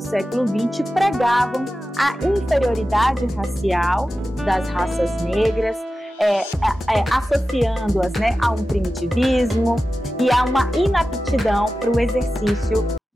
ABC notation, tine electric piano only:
X:1
M:4/4
L:1/16
Q:"Swing 16ths" 1/4=111
K:G
V:1 name="Tine electric piano"
[D,G,B,DFB]2 z [D,G,B,DF^GA]6 z6 z | [G,B,CEB]2 z [G,B,CDEA]6 z4 z [G,B,CE^GA]2- | [G,B,CE^GA]2 z [=G,B,CEA]4- [G,B,CEA] z8 | z16 |
z16 | z16 |]